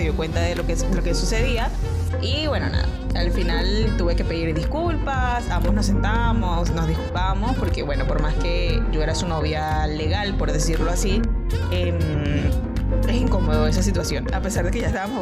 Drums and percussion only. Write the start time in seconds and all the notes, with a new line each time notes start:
0.01 kick, shaker
0.19 shaker
0.31 kick, shaker
0.62 cajon slap, shaker
0.80 shaker
0.92 cross-stick, shaker
1.10 low conga
1.23 shaker
1.39 cajon bass, shaker
1.53 kick, shaker
1.83 kick, cajon bass, shaker
2.00 cajon slap, shaker
2.13 cross-stick, shaker
2.31 kick
2.44 kick, cajon bass, shaker
2.61 low conga, shaker
2.74 kick, shaker
3.03 cajon slap, shaker
3.22 shaker
3.35 cross-stick, shaker
3.52 low conga
3.65 shaker
3.82 cajon bass, shaker
3.95 shaker
4.25 kick, shaker
4.42 cajon bass, cajon slap, shaker
4.56 cross-stick, shaker
4.73 cajon slap
4.86 kick, shaker
5.04 shaker
5.16 kick, shaker
5.46 cajon slap, shaker
5.64 shaker
5.77 cross-stick, shaker
5.94 low conga
6.07 shaker
6.24 cajon bass, shaker
6.38 kick, shaker
6.68 kick, cajon bass, shaker
6.85 cajon slap, shaker
6.98 cross-stick, shaker
7.16 kick
7.28 kick, cajon bass, shaker
7.46 low conga, shaker
7.59 kick, shaker
7.89 cajon slap, shaker
8.07 shaker
8.19 cross-stick, shaker
8.37 low conga
8.50 shaker
8.68 cajon bass, shaker
8.81 shaker
9.10 kick, shaker
9.27 cajon bass, cajon slap, shaker
9.41 cross-stick, shaker
9.57 cajon slap
9.71 kick, shaker
9.89 shaker
10.01 kick, shaker
10.32 cajon slap, shaker
10.50 shaker
10.62 cross-stick, shaker
10.80 low conga
10.93 shaker
11.09 cajon bass, shaker
11.23 kick, shaker
11.52 cajon bass, kick, shaker
11.70 cajon slap, shaker
11.83 cross-stick, shaker
12.01 kick
12.13 kick, cajon bass, shaker
12.31 low conga, shaker
12.44 kick, shaker
12.74 cajon slap, shaker
12.92 shaker
13.05 cross-stick, shaker
13.22 low conga
13.35 shaker
13.52 cajon bass, shaker
13.66 shaker
13.95 kick, shaker
14.12 cajon bass, cajon slap, shaker
14.26 cross-stick, shaker
14.42 cajon slap
14.56 kick, shaker
14.74 shaker
14.86 kick, shaker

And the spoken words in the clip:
dio cuenta de lo que, lo que sucedía. Y bueno, nada, al final tuve que pedir disculpas, ambos nos sentamos, nos disculpamos, porque bueno, por más que yo era su novia legal, por decirlo así, em, es incómodo esa situación. A pesar de que ya estábamos